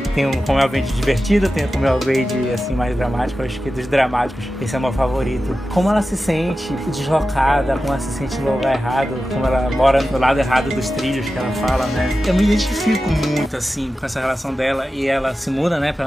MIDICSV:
0, 0, Header, 1, 8, 480
1, 0, Start_track
1, 0, Key_signature, 5, "minor"
1, 0, Tempo, 560748
1, 399, Time_signature, 4, 2, 24, 8
1, 11520, End_track
2, 0, Start_track
2, 0, Title_t, "Ambient pad"
2, 0, Program_c, 0, 92
2, 0, Note_on_c, 0, 51, 90
2, 0, Note_on_c, 0, 58, 76
2, 0, Note_on_c, 0, 63, 75
2, 0, Note_on_c, 0, 66, 96
2, 380, Note_off_c, 0, 51, 0
2, 381, Note_off_c, 0, 63, 0
2, 381, Note_off_c, 0, 66, 0
2, 382, Note_off_c, 0, 58, 0
2, 401, Note_on_c, 0, 54, 80
2, 401, Note_on_c, 0, 56, 78
2, 401, Note_on_c, 0, 61, 95
2, 2301, Note_off_c, 0, 54, 0
2, 2301, Note_off_c, 0, 56, 0
2, 2301, Note_off_c, 0, 61, 0
2, 2316, Note_on_c, 0, 70, 71
2, 2316, Note_on_c, 0, 71, 90
2, 2317, Note_on_c, 0, 63, 75
2, 2318, Note_on_c, 0, 56, 76
2, 6123, Note_off_c, 0, 70, 0
2, 6123, Note_off_c, 0, 71, 0
2, 6124, Note_off_c, 0, 56, 0
2, 6160, Note_on_c, 0, 58, 73
2, 6160, Note_on_c, 0, 66, 86
2, 6161, Note_on_c, 0, 51, 85
2, 9964, Note_off_c, 0, 63, 0
2, 9965, Note_off_c, 0, 58, 0
2, 9965, Note_off_c, 0, 66, 0
2, 9966, Note_off_c, 0, 51, 0
2, 10000, Note_on_c, 0, 71, 81
2, 10001, Note_on_c, 0, 75, 84
2, 10001, Note_on_c, 0, 83, 96
2, 10002, Note_on_c, 0, 68, 87
2, 11520, Note_off_c, 0, 68, 0
2, 11520, Note_off_c, 0, 71, 0
2, 11520, Note_off_c, 0, 75, 0
2, 11520, Note_off_c, 0, 83, 0
2, 11520, End_track
3, 0, Start_track
3, 0, Title_t, "Cello"
3, 0, Program_c, 1, 42
3, 0, Note_on_c, 1, 61, 112
3, 155, Note_off_c, 1, 61, 0
3, 161, Note_on_c, 1, 56, 98
3, 2046, Note_off_c, 1, 56, 0
3, 9279, Note_on_c, 1, 61, 86
3, 9763, Note_on_c, 1, 63, 84
3, 9776, Note_off_c, 1, 61, 0
3, 9997, Note_on_c, 1, 61, 97
3, 10009, Note_off_c, 1, 63, 0
3, 10233, Note_off_c, 1, 61, 0
3, 10239, Note_on_c, 1, 63, 110
3, 10960, Note_on_c, 1, 66, 114
3, 10973, Note_off_c, 1, 63, 0
3, 11202, Note_on_c, 1, 64, 100
3, 11215, Note_off_c, 1, 66, 0
3, 11520, Note_off_c, 1, 64, 0
3, 11520, End_track
4, 0, Start_track
4, 0, Title_t, "Felt piano"
4, 0, Program_c, 2, 0
4, 2540, Note_on_c, 2, 56, 62
4, 2552, Note_on_c, 2, 59, 52
4, 2563, Note_on_c, 2, 63, 54
4, 2575, Note_on_c, 2, 68, 66
4, 4442, Note_off_c, 2, 56, 0
4, 4448, Note_off_c, 2, 59, 0
4, 4453, Note_off_c, 2, 63, 0
4, 4460, Note_off_c, 2, 68, 0
4, 4463, Note_on_c, 2, 56, 64
4, 4473, Note_on_c, 2, 59, 58
4, 4485, Note_on_c, 2, 63, 57
4, 4496, Note_on_c, 2, 68, 75
4, 5526, Note_off_c, 2, 56, 0
4, 5531, Note_off_c, 2, 59, 0
4, 5537, Note_off_c, 2, 63, 0
4, 5543, Note_off_c, 2, 68, 0
4, 5546, Note_on_c, 2, 56, 83
4, 5558, Note_on_c, 2, 59, 75
4, 5569, Note_on_c, 2, 63, 75
4, 5581, Note_on_c, 2, 68, 90
4, 6136, Note_off_c, 2, 56, 0
4, 6142, Note_off_c, 2, 59, 0
4, 6148, Note_off_c, 2, 63, 0
4, 6154, Note_off_c, 2, 68, 0
4, 6380, Note_on_c, 2, 58, 58
4, 6392, Note_on_c, 2, 61, 57
4, 6404, Note_on_c, 2, 63, 56
4, 6414, Note_on_c, 2, 66, 67
4, 8282, Note_off_c, 2, 58, 0
4, 8288, Note_off_c, 2, 61, 0
4, 8294, Note_off_c, 2, 63, 0
4, 8299, Note_off_c, 2, 66, 0
4, 8301, Note_on_c, 2, 58, 66
4, 8312, Note_on_c, 2, 61, 57
4, 8324, Note_on_c, 2, 63, 60
4, 8336, Note_on_c, 2, 66, 73
4, 9365, Note_off_c, 2, 58, 0
4, 9371, Note_off_c, 2, 61, 0
4, 9377, Note_off_c, 2, 63, 0
4, 9383, Note_off_c, 2, 66, 0
4, 10222, Note_on_c, 2, 56, 73
4, 10234, Note_on_c, 2, 59, 66
4, 10245, Note_on_c, 2, 75, 65
4, 10257, Note_on_c, 2, 68, 72
4, 11520, Note_off_c, 2, 56, 0
4, 11520, Note_off_c, 2, 59, 0
4, 11520, Note_off_c, 2, 68, 0
4, 11520, Note_off_c, 2, 75, 0
4, 11520, End_track
5, 0, Start_track
5, 0, Title_t, "Nylon-string guitar"
5, 0, Program_c, 3, 24
5, 45, Note_on_c, 3, 58, 69
5, 148, Note_off_c, 3, 58, 0
5, 159, Note_on_c, 3, 58, 71
5, 278, Note_off_c, 3, 58, 0
5, 285, Note_on_c, 3, 56, 104
5, 389, Note_off_c, 3, 56, 0
5, 399, Note_on_c, 3, 56, 100
5, 470, Note_off_c, 3, 56, 0
5, 637, Note_on_c, 3, 63, 94
5, 709, Note_off_c, 3, 63, 0
5, 877, Note_on_c, 3, 51, 98
5, 950, Note_off_c, 3, 51, 0
5, 1357, Note_on_c, 3, 58, 97
5, 1471, Note_off_c, 3, 58, 0
5, 1484, Note_on_c, 3, 56, 103
5, 1587, Note_off_c, 3, 56, 0
5, 1598, Note_on_c, 3, 68, 72
5, 1718, Note_off_c, 3, 68, 0
5, 1837, Note_on_c, 3, 56, 78
5, 1952, Note_off_c, 3, 56, 0
5, 1962, Note_on_c, 3, 56, 94
5, 2072, Note_off_c, 3, 56, 0
5, 2079, Note_on_c, 3, 51, 72
5, 2151, Note_off_c, 3, 51, 0
5, 2203, Note_on_c, 3, 63, 78
5, 2307, Note_off_c, 3, 63, 0
5, 6158, Note_on_c, 3, 56, 88
5, 6230, Note_off_c, 3, 56, 0
5, 6399, Note_on_c, 3, 63, 89
5, 6470, Note_off_c, 3, 63, 0
5, 6638, Note_on_c, 3, 51, 84
5, 6710, Note_off_c, 3, 51, 0
5, 7118, Note_on_c, 3, 58, 88
5, 7231, Note_off_c, 3, 58, 0
5, 7244, Note_on_c, 3, 56, 89
5, 7347, Note_off_c, 3, 56, 0
5, 7358, Note_on_c, 3, 63, 87
5, 7430, Note_off_c, 3, 63, 0
5, 7725, Note_on_c, 3, 58, 65
5, 7828, Note_off_c, 3, 58, 0
5, 7839, Note_on_c, 3, 58, 66
5, 7958, Note_off_c, 3, 58, 0
5, 7964, Note_on_c, 3, 56, 91
5, 8069, Note_off_c, 3, 56, 0
5, 8079, Note_on_c, 3, 56, 88
5, 8150, Note_off_c, 3, 56, 0
5, 8318, Note_on_c, 3, 63, 88
5, 8390, Note_off_c, 3, 63, 0
5, 8559, Note_on_c, 3, 51, 84
5, 8630, Note_off_c, 3, 51, 0
5, 9038, Note_on_c, 3, 58, 93
5, 9151, Note_off_c, 3, 58, 0
5, 9163, Note_on_c, 3, 56, 90
5, 9267, Note_off_c, 3, 56, 0
5, 9279, Note_on_c, 3, 63, 96
5, 9392, Note_off_c, 3, 63, 0
5, 9404, Note_on_c, 3, 63, 91
5, 9508, Note_off_c, 3, 63, 0
5, 9646, Note_on_c, 3, 54, 93
5, 9749, Note_off_c, 3, 54, 0
5, 9759, Note_on_c, 3, 56, 92
5, 9876, Note_off_c, 3, 56, 0
5, 9886, Note_on_c, 3, 56, 71
5, 9989, Note_off_c, 3, 56, 0
5, 10239, Note_on_c, 3, 56, 93
5, 10358, Note_off_c, 3, 56, 0
5, 10481, Note_on_c, 3, 63, 76
5, 10551, Note_off_c, 3, 63, 0
5, 10720, Note_on_c, 3, 61, 77
5, 10838, Note_off_c, 3, 61, 0
5, 10960, Note_on_c, 3, 66, 84
5, 11072, Note_off_c, 3, 66, 0
5, 11086, Note_on_c, 3, 61, 76
5, 11151, Note_off_c, 3, 61, 0
5, 11200, Note_on_c, 3, 56, 96
5, 11318, Note_off_c, 3, 56, 0
5, 11439, Note_on_c, 3, 56, 83
5, 11520, Note_off_c, 3, 56, 0
5, 11520, End_track
6, 0, Start_track
6, 0, Title_t, "FM bass"
6, 0, Program_c, 4, 39
6, 45, Note_on_c, 4, 27, 81
6, 119, Note_off_c, 4, 27, 0
6, 284, Note_on_c, 4, 39, 105
6, 358, Note_off_c, 4, 39, 0
6, 398, Note_on_c, 4, 30, 91
6, 479, Note_off_c, 4, 30, 0
6, 766, Note_on_c, 4, 30, 82
6, 1295, Note_off_c, 4, 30, 0
6, 1485, Note_on_c, 4, 37, 100
6, 1559, Note_off_c, 4, 37, 0
6, 2319, Note_on_c, 4, 32, 79
6, 4216, Note_off_c, 4, 32, 0
6, 4238, Note_on_c, 4, 32, 76
6, 6136, Note_off_c, 4, 32, 0
6, 6160, Note_on_c, 4, 32, 79
6, 8056, Note_off_c, 4, 32, 0
6, 8081, Note_on_c, 4, 32, 86
6, 9977, Note_off_c, 4, 32, 0
6, 9998, Note_on_c, 4, 32, 97
6, 10080, Note_off_c, 4, 32, 0
6, 10365, Note_on_c, 4, 32, 86
6, 10894, Note_off_c, 4, 32, 0
6, 11199, Note_on_c, 4, 32, 98
6, 11280, Note_off_c, 4, 32, 0
6, 11520, End_track
7, 0, Start_track
7, 0, Title_t, "Tabla"
7, 50, Note_on_c, 9, 63, 53
7, 135, Note_off_c, 9, 63, 0
7, 288, Note_on_c, 9, 63, 62
7, 374, Note_off_c, 9, 63, 0
7, 767, Note_on_c, 9, 60, 63
7, 853, Note_off_c, 9, 60, 0
7, 1244, Note_on_c, 9, 64, 84
7, 1246, Note_on_c, 9, 63, 36
7, 1247, Note_on_c, 9, 60, 61
7, 1330, Note_off_c, 9, 64, 0
7, 1332, Note_off_c, 9, 63, 0
7, 1333, Note_off_c, 9, 60, 0
7, 1362, Note_on_c, 9, 60, 68
7, 1448, Note_off_c, 9, 60, 0
7, 1490, Note_on_c, 9, 64, 82
7, 1575, Note_off_c, 9, 64, 0
7, 1601, Note_on_c, 9, 60, 58
7, 1687, Note_off_c, 9, 60, 0
7, 11520, End_track
8, 0, Start_track
8, 0, Title_t, "Drums"
8, 41, Note_on_c, 9, 42, 43
8, 42, Note_on_c, 9, 82, 31
8, 126, Note_off_c, 9, 42, 0
8, 128, Note_off_c, 9, 82, 0
8, 280, Note_on_c, 9, 42, 34
8, 280, Note_on_c, 9, 75, 81
8, 282, Note_on_c, 9, 82, 61
8, 366, Note_off_c, 9, 42, 0
8, 366, Note_off_c, 9, 75, 0
8, 367, Note_off_c, 9, 82, 0
8, 396, Note_on_c, 9, 42, 65
8, 397, Note_on_c, 9, 36, 117
8, 398, Note_on_c, 9, 82, 54
8, 482, Note_off_c, 9, 42, 0
8, 483, Note_off_c, 9, 36, 0
8, 484, Note_off_c, 9, 82, 0
8, 524, Note_on_c, 9, 42, 40
8, 524, Note_on_c, 9, 75, 61
8, 525, Note_on_c, 9, 82, 30
8, 609, Note_off_c, 9, 42, 0
8, 609, Note_off_c, 9, 75, 0
8, 611, Note_off_c, 9, 82, 0
8, 637, Note_on_c, 9, 36, 62
8, 723, Note_off_c, 9, 36, 0
8, 764, Note_on_c, 9, 42, 32
8, 765, Note_on_c, 9, 82, 66
8, 849, Note_off_c, 9, 42, 0
8, 851, Note_off_c, 9, 82, 0
8, 879, Note_on_c, 9, 38, 73
8, 879, Note_on_c, 9, 42, 62
8, 881, Note_on_c, 9, 82, 48
8, 965, Note_off_c, 9, 38, 0
8, 965, Note_off_c, 9, 42, 0
8, 966, Note_off_c, 9, 82, 0
8, 1004, Note_on_c, 9, 42, 47
8, 1005, Note_on_c, 9, 82, 32
8, 1089, Note_off_c, 9, 42, 0
8, 1091, Note_off_c, 9, 82, 0
8, 1243, Note_on_c, 9, 42, 30
8, 1244, Note_on_c, 9, 82, 63
8, 1328, Note_off_c, 9, 42, 0
8, 1330, Note_off_c, 9, 82, 0
8, 1357, Note_on_c, 9, 36, 59
8, 1359, Note_on_c, 9, 42, 66
8, 1360, Note_on_c, 9, 82, 51
8, 1443, Note_off_c, 9, 36, 0
8, 1444, Note_off_c, 9, 42, 0
8, 1446, Note_off_c, 9, 82, 0
8, 1483, Note_on_c, 9, 42, 44
8, 1483, Note_on_c, 9, 75, 58
8, 1484, Note_on_c, 9, 82, 30
8, 1568, Note_off_c, 9, 42, 0
8, 1568, Note_off_c, 9, 75, 0
8, 1570, Note_off_c, 9, 82, 0
8, 1597, Note_on_c, 9, 36, 99
8, 1682, Note_off_c, 9, 36, 0
8, 1724, Note_on_c, 9, 38, 80
8, 1724, Note_on_c, 9, 42, 32
8, 1725, Note_on_c, 9, 82, 68
8, 1809, Note_off_c, 9, 38, 0
8, 1809, Note_off_c, 9, 42, 0
8, 1811, Note_off_c, 9, 82, 0
8, 1838, Note_on_c, 9, 42, 64
8, 1839, Note_on_c, 9, 82, 53
8, 1923, Note_off_c, 9, 42, 0
8, 1925, Note_off_c, 9, 82, 0
8, 1964, Note_on_c, 9, 42, 45
8, 1966, Note_on_c, 9, 82, 32
8, 2050, Note_off_c, 9, 42, 0
8, 2051, Note_off_c, 9, 82, 0
8, 2204, Note_on_c, 9, 42, 32
8, 2206, Note_on_c, 9, 82, 66
8, 2290, Note_off_c, 9, 42, 0
8, 2291, Note_off_c, 9, 82, 0
8, 2557, Note_on_c, 9, 75, 69
8, 2643, Note_off_c, 9, 75, 0
8, 2684, Note_on_c, 9, 82, 54
8, 2769, Note_off_c, 9, 82, 0
8, 2797, Note_on_c, 9, 38, 64
8, 2799, Note_on_c, 9, 82, 47
8, 2883, Note_off_c, 9, 38, 0
8, 2884, Note_off_c, 9, 82, 0
8, 2924, Note_on_c, 9, 82, 29
8, 3009, Note_off_c, 9, 82, 0
8, 3164, Note_on_c, 9, 82, 59
8, 3249, Note_off_c, 9, 82, 0
8, 3279, Note_on_c, 9, 82, 50
8, 3365, Note_off_c, 9, 82, 0
8, 3404, Note_on_c, 9, 82, 29
8, 3489, Note_off_c, 9, 82, 0
8, 3643, Note_on_c, 9, 38, 72
8, 3644, Note_on_c, 9, 82, 61
8, 3728, Note_off_c, 9, 38, 0
8, 3730, Note_off_c, 9, 82, 0
8, 3759, Note_on_c, 9, 82, 48
8, 3845, Note_off_c, 9, 82, 0
8, 3883, Note_on_c, 9, 75, 53
8, 3885, Note_on_c, 9, 82, 29
8, 3969, Note_off_c, 9, 75, 0
8, 3970, Note_off_c, 9, 82, 0
8, 4123, Note_on_c, 9, 82, 57
8, 4209, Note_off_c, 9, 82, 0
8, 4239, Note_on_c, 9, 82, 53
8, 4324, Note_off_c, 9, 82, 0
8, 4364, Note_on_c, 9, 82, 29
8, 4449, Note_off_c, 9, 82, 0
8, 4477, Note_on_c, 9, 75, 63
8, 4563, Note_off_c, 9, 75, 0
8, 4605, Note_on_c, 9, 82, 61
8, 4691, Note_off_c, 9, 82, 0
8, 4718, Note_on_c, 9, 38, 68
8, 4803, Note_off_c, 9, 38, 0
8, 4844, Note_on_c, 9, 82, 30
8, 4929, Note_off_c, 9, 82, 0
8, 5083, Note_on_c, 9, 82, 59
8, 5169, Note_off_c, 9, 82, 0
8, 5198, Note_on_c, 9, 82, 50
8, 5284, Note_off_c, 9, 82, 0
8, 5323, Note_on_c, 9, 75, 60
8, 5324, Note_on_c, 9, 82, 28
8, 5408, Note_off_c, 9, 75, 0
8, 5410, Note_off_c, 9, 82, 0
8, 5562, Note_on_c, 9, 38, 72
8, 5564, Note_on_c, 9, 82, 61
8, 5648, Note_off_c, 9, 38, 0
8, 5649, Note_off_c, 9, 82, 0
8, 5679, Note_on_c, 9, 82, 48
8, 5765, Note_off_c, 9, 82, 0
8, 5804, Note_on_c, 9, 75, 50
8, 5805, Note_on_c, 9, 82, 32
8, 5889, Note_off_c, 9, 75, 0
8, 5891, Note_off_c, 9, 82, 0
8, 6044, Note_on_c, 9, 82, 65
8, 6129, Note_off_c, 9, 82, 0
8, 6160, Note_on_c, 9, 82, 54
8, 6245, Note_off_c, 9, 82, 0
8, 6286, Note_on_c, 9, 82, 29
8, 6372, Note_off_c, 9, 82, 0
8, 6398, Note_on_c, 9, 75, 64
8, 6484, Note_off_c, 9, 75, 0
8, 6525, Note_on_c, 9, 82, 58
8, 6611, Note_off_c, 9, 82, 0
8, 6639, Note_on_c, 9, 38, 66
8, 6641, Note_on_c, 9, 82, 48
8, 6725, Note_off_c, 9, 38, 0
8, 6726, Note_off_c, 9, 82, 0
8, 6766, Note_on_c, 9, 82, 31
8, 6852, Note_off_c, 9, 82, 0
8, 7006, Note_on_c, 9, 82, 60
8, 7092, Note_off_c, 9, 82, 0
8, 7121, Note_on_c, 9, 82, 50
8, 7206, Note_off_c, 9, 82, 0
8, 7245, Note_on_c, 9, 82, 30
8, 7331, Note_off_c, 9, 82, 0
8, 7484, Note_on_c, 9, 38, 70
8, 7486, Note_on_c, 9, 82, 62
8, 7570, Note_off_c, 9, 38, 0
8, 7571, Note_off_c, 9, 82, 0
8, 7600, Note_on_c, 9, 82, 51
8, 7686, Note_off_c, 9, 82, 0
8, 7724, Note_on_c, 9, 75, 53
8, 7725, Note_on_c, 9, 82, 32
8, 7810, Note_off_c, 9, 75, 0
8, 7811, Note_off_c, 9, 82, 0
8, 7967, Note_on_c, 9, 82, 63
8, 8053, Note_off_c, 9, 82, 0
8, 8081, Note_on_c, 9, 82, 54
8, 8167, Note_off_c, 9, 82, 0
8, 8206, Note_on_c, 9, 82, 28
8, 8292, Note_off_c, 9, 82, 0
8, 8321, Note_on_c, 9, 75, 70
8, 8406, Note_off_c, 9, 75, 0
8, 8448, Note_on_c, 9, 82, 62
8, 8534, Note_off_c, 9, 82, 0
8, 8562, Note_on_c, 9, 38, 65
8, 8564, Note_on_c, 9, 82, 50
8, 8648, Note_off_c, 9, 38, 0
8, 8649, Note_off_c, 9, 82, 0
8, 8688, Note_on_c, 9, 82, 31
8, 8774, Note_off_c, 9, 82, 0
8, 8928, Note_on_c, 9, 82, 63
8, 9013, Note_off_c, 9, 82, 0
8, 9042, Note_on_c, 9, 82, 51
8, 9127, Note_off_c, 9, 82, 0
8, 9163, Note_on_c, 9, 75, 69
8, 9165, Note_on_c, 9, 82, 30
8, 9249, Note_off_c, 9, 75, 0
8, 9251, Note_off_c, 9, 82, 0
8, 9404, Note_on_c, 9, 38, 67
8, 9406, Note_on_c, 9, 82, 64
8, 9490, Note_off_c, 9, 38, 0
8, 9492, Note_off_c, 9, 82, 0
8, 9522, Note_on_c, 9, 82, 50
8, 9608, Note_off_c, 9, 82, 0
8, 9644, Note_on_c, 9, 75, 54
8, 9646, Note_on_c, 9, 82, 32
8, 9730, Note_off_c, 9, 75, 0
8, 9732, Note_off_c, 9, 82, 0
8, 9886, Note_on_c, 9, 82, 62
8, 9972, Note_off_c, 9, 82, 0
8, 9998, Note_on_c, 9, 36, 115
8, 9999, Note_on_c, 9, 42, 69
8, 9999, Note_on_c, 9, 49, 95
8, 9999, Note_on_c, 9, 75, 82
8, 10000, Note_on_c, 9, 82, 57
8, 10084, Note_off_c, 9, 36, 0
8, 10085, Note_off_c, 9, 42, 0
8, 10085, Note_off_c, 9, 49, 0
8, 10085, Note_off_c, 9, 75, 0
8, 10086, Note_off_c, 9, 82, 0
8, 10123, Note_on_c, 9, 42, 45
8, 10125, Note_on_c, 9, 82, 34
8, 10209, Note_off_c, 9, 42, 0
8, 10211, Note_off_c, 9, 82, 0
8, 10239, Note_on_c, 9, 36, 61
8, 10324, Note_off_c, 9, 36, 0
8, 10364, Note_on_c, 9, 75, 77
8, 10365, Note_on_c, 9, 82, 65
8, 10449, Note_off_c, 9, 75, 0
8, 10451, Note_off_c, 9, 82, 0
8, 10480, Note_on_c, 9, 38, 73
8, 10480, Note_on_c, 9, 42, 65
8, 10481, Note_on_c, 9, 82, 53
8, 10565, Note_off_c, 9, 38, 0
8, 10565, Note_off_c, 9, 42, 0
8, 10567, Note_off_c, 9, 82, 0
8, 10604, Note_on_c, 9, 42, 47
8, 10606, Note_on_c, 9, 82, 33
8, 10690, Note_off_c, 9, 42, 0
8, 10691, Note_off_c, 9, 82, 0
8, 10718, Note_on_c, 9, 75, 73
8, 10803, Note_off_c, 9, 75, 0
8, 10844, Note_on_c, 9, 82, 67
8, 10929, Note_off_c, 9, 82, 0
8, 10958, Note_on_c, 9, 42, 69
8, 10960, Note_on_c, 9, 82, 56
8, 11044, Note_off_c, 9, 42, 0
8, 11045, Note_off_c, 9, 82, 0
8, 11085, Note_on_c, 9, 42, 43
8, 11085, Note_on_c, 9, 75, 74
8, 11086, Note_on_c, 9, 82, 31
8, 11170, Note_off_c, 9, 42, 0
8, 11170, Note_off_c, 9, 75, 0
8, 11172, Note_off_c, 9, 82, 0
8, 11198, Note_on_c, 9, 36, 98
8, 11284, Note_off_c, 9, 36, 0
8, 11326, Note_on_c, 9, 38, 81
8, 11326, Note_on_c, 9, 42, 34
8, 11327, Note_on_c, 9, 82, 64
8, 11412, Note_off_c, 9, 38, 0
8, 11412, Note_off_c, 9, 42, 0
8, 11413, Note_off_c, 9, 82, 0
8, 11441, Note_on_c, 9, 42, 67
8, 11441, Note_on_c, 9, 75, 80
8, 11442, Note_on_c, 9, 82, 51
8, 11520, Note_off_c, 9, 42, 0
8, 11520, Note_off_c, 9, 75, 0
8, 11520, Note_off_c, 9, 82, 0
8, 11520, End_track
0, 0, End_of_file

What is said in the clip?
Tem um coming of age divertido, tem um coming of age, assim, mais dramático. Eu acho que dos dramáticos, esse é o meu favorito. Como ela se sente deslocada, como ela se sente no lugar errado, como ela mora no lado errado dos trilhos que ela fala, né? Eu me identifico muito, assim, com essa relação dela e ela se muda, né, pra